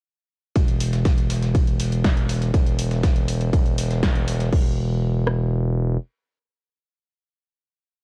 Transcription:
0.56 E1, kick, closed hi-hat, ride
0.68 closed hi-hat
0.80 open hi-hat, ride
0.93 snare, closed hi-hat
1.05 kick, snare, closed hi-hat, ride
1.18 closed hi-hat
1.30 snare, open hi-hat, ride
1.43 snare, closed hi-hat
1.55 kick, closed hi-hat, ride
1.67 closed hi-hat
1.80 open hi-hat, ride
1.92 closed hi-hat
2.04 kick, snare, closed hi-hat, ride
2.17 closed hi-hat
2.29 snare, open hi-hat
2.42 snare, closed hi-hat
2.54 E1, kick, closed hi-hat, ride
2.67 closed hi-hat
2.79 open hi-hat, ride
2.91 snare, closed hi-hat
3.04 kick, snare, closed hi-hat, ride
3.16 closed hi-hat
3.28 open hi-hat, ride
3.41 closed hi-hat, ride
3.53 E1, kick, closed hi-hat, ride
3.66 closed hi-hat
3.78 open hi-hat, ride
3.91 snare, closed hi-hat
4.03 kick, snare, closed hi-hat, ride
4.15 closed hi-hat
4.28 open hi-hat, ride
4.40 snare, closed hi-hat
4.52 E1, kick, crash
5.27 cross-stick

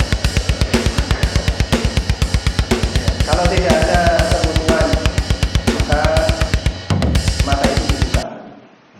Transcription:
0.00 kick, crash
0.12 kick
0.24 kick, crash
0.37 kick
0.49 kick, crash
0.61 kick
0.73 kick, snare, crash
0.86 kick
0.98 kick, crash
1.11 kick
1.23 kick, crash
1.36 kick
1.48 kick, crash
1.60 kick
1.73 kick, snare, crash
1.85 kick
1.97 kick, crash
2.10 kick
2.22 kick, crash
2.34 kick
2.47 kick, crash
2.59 kick
2.71 kick, snare, crash
2.83 kick
2.95 kick, crash
3.08 kick
3.20 kick, crash
3.33 kick
3.45 kick, crash
3.57 kick
3.70 kick, snare, crash
3.82 kick
3.94 kick, crash
4.07 kick
4.19 kick, crash
4.32 kick
4.44 kick, crash
4.56 kick
4.68 kick, snare, crash
4.81 kick
4.93 kick, crash
5.06 kick
5.18 kick, crash
5.30 kick
5.42 kick, crash
5.55 kick
5.67 kick, snare, crash
5.80 kick
5.92 kick, crash
6.05 kick
6.16 kick, crash
6.29 kick
6.40 kick, crash
6.54 kick
6.66 kick
6.90 mid tom
7.02 floor tom
7.15 kick, crash
7.28 kick
7.39 kick, crash
7.52 kick
7.63 kick, snare, crash
7.77 kick
7.89 kick, crash
8.02 kick
8.14 kick, crash

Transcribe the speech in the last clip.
Ya, kalau tidak ada kebutuhan maka mata itu dibuka.